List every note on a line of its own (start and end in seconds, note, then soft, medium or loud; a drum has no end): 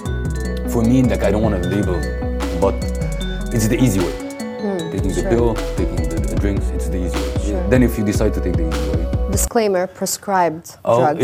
0.05 0.24 B1 loud
0.05 1.04 B2 medium
0.05 0.34 F#4 medium
0.05 3.18 B4 medium
0.05 3.18 D#5 medium
0.05 3.18 F#5 medium
0.05 4.75 C#6 medium
0.05 closed hi-hat medium
0.25 1.01 B1 loud
0.25 1.24 D#3 medium
0.25 closed hi-hat soft
0.30 closed hi-hat soft
0.35 0.43 A4 medium
0.35 closed hi-hat medium
0.40 closed hi-hat medium
0.45 1.22 F#3 medium
0.45 0.82 B4 medium
0.45 closed hi-hat medium
0.65 1.03 B3 medium
0.84 1.83 C#4 medium
0.84 1.01 B4 medium
0.84 closed hi-hat medium
1.04 1.42 B1 loud
1.04 2.03 B3 medium
1.04 1.21 C#5 medium
1.04 closed hi-hat soft
1.15 closed hi-hat medium
1.24 2.01 F#3 medium
1.24 1.40 B4 medium
1.24 closed hi-hat medium
1.43 1.62 B1 loud
1.43 1.82 D#3 medium
1.43 1.60 A4 medium
1.63 2.62 B2 medium
1.63 1.92 F#4 loud
1.63 closed hi-hat medium
1.83 2.21 B1 loud
1.83 2.82 D#3 medium
1.83 closed hi-hat medium
1.94 2.01 A4 medium
2.02 2.80 F#3 medium
2.02 2.40 B4 medium
2.02 closed hi-hat medium
2.22 2.60 B1 loud
2.22 2.61 B3 medium
2.41 3.21 C#4 medium
2.41 2.59 B4 medium
2.41 snare loud
2.41 clap medium
2.41 closed hi-hat medium
2.62 2.81 B1 loud
2.62 3.22 B3 medium
2.62 2.79 C#5 medium
2.62 closed hi-hat medium
2.81 3.01 B1 loud
2.81 3.20 F#3 medium
2.81 2.98 B4 medium
2.81 closed hi-hat medium
2.88 closed hi-hat medium
2.95 closed hi-hat medium
3.01 4.16 F#1 loud
3.01 3.21 D#3 medium
3.01 3.18 C#5 medium
3.01 closed hi-hat soft
3.12 closed hi-hat medium
3.21 4.20 F#3 medium
3.21 3.49 F#4 medium
3.21 4.78 F#5 medium
3.21 6.34 G#5 medium
3.21 4.78 A5 medium
3.21 closed hi-hat medium
3.40 4.39 G#3 medium
3.40 closed hi-hat soft
3.46 closed hi-hat soft
3.51 3.59 A4 medium
3.51 closed hi-hat medium
3.56 closed hi-hat medium
3.60 4.39 A3 medium
3.60 3.98 B4 medium
3.60 closed hi-hat medium
3.80 4.19 C#4 loud
3.99 4.79 F#4 medium
3.99 4.17 B4 medium
3.99 snare loud
3.99 clap loud
3.99 closed hi-hat medium
4.20 4.79 C#4 medium
4.20 4.37 C#5 medium
4.20 closed hi-hat soft
4.30 closed hi-hat medium
4.39 4.79 A3 medium
4.39 4.56 B4 medium
4.39 closed hi-hat medium
4.59 4.79 G#3 medium
4.59 4.76 A4 medium
4.79 5.78 E3 medium
4.79 5.08 G#4 loud
4.79 6.36 B4 medium
4.79 6.36 E5 medium
4.79 6.36 E6 medium
4.79 closed hi-hat medium
4.99 5.31 E1 loud
4.99 5.98 G#3 medium
4.99 kick medium
4.99 closed hi-hat soft
5.04 closed hi-hat soft
5.09 5.17 A4 medium
5.09 closed hi-hat medium
5.14 closed hi-hat medium
5.18 5.96 B3 medium
5.18 5.55 B4 medium
5.18 closed hi-hat medium
5.29 5.38 G#1 loud
5.38 5.76 E1 loud
5.38 5.78 E4 medium
5.38 kick medium
5.57 5.74 B4 medium
5.57 6.37 E5 medium
5.57 snare loud
5.57 clap loud
5.57 closed hi-hat medium
5.78 5.97 E1 loud
5.78 6.38 E4 medium
5.78 5.94 C#5 medium
5.78 kick medium
5.78 closed hi-hat medium
5.97 6.16 E1 loud
5.97 6.37 B3 medium
5.97 6.14 B4 medium
5.97 kick medium
5.97 closed hi-hat medium
6.04 closed hi-hat medium
6.11 closed hi-hat medium
6.17 6.36 E1 loud
6.17 6.37 G#3 medium
6.17 6.34 C#5 medium
6.17 kick loud
6.17 closed hi-hat medium
6.24 closed hi-hat medium
6.28 closed hi-hat medium
6.30 closed hi-hat medium
6.37 6.56 B1 loud
6.37 6.65 F#4 loud
6.37 9.47 B4 medium
6.37 9.47 D#5 medium
6.37 9.47 F#5 medium
6.37 9.47 C#6 medium
6.37 kick loud
6.57 7.33 B1 loud
6.57 kick medium
6.67 6.75 A4 medium
6.77 7.14 B4 medium
7.15 7.32 B4 medium
7.15 snare loud
7.15 clap loud
7.36 7.74 B1 loud
7.36 7.52 C#5 medium
7.36 kick medium
7.56 7.72 B4 medium
7.75 7.94 B1 loud
7.75 7.92 A4 medium
7.75 kick loud
7.95 8.24 F#4 loud
8.15 8.52 B1 loud
8.15 kick medium
8.26 8.33 A4 medium
8.35 8.72 B4 medium
8.54 8.92 B1 loud
8.54 kick medium
8.73 8.90 B4 medium
8.73 snare loud
8.73 clap loud
8.94 9.12 B1 loud
8.94 9.10 C#5 medium
8.94 kick medium
9.13 9.32 B1 loud
9.13 9.30 B4 medium
9.13 kick medium
9.33 9.47 B1 loud
9.33 9.47 C#5 medium
9.33 kick medium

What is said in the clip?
For me, like I don't want to label, but it's the easy way. Taking the sure. pill, taking the uh, drinks, it's the easy way. Sure. Then if you decide to take the easy way, Disclaimer: prescribed Oh, drugs.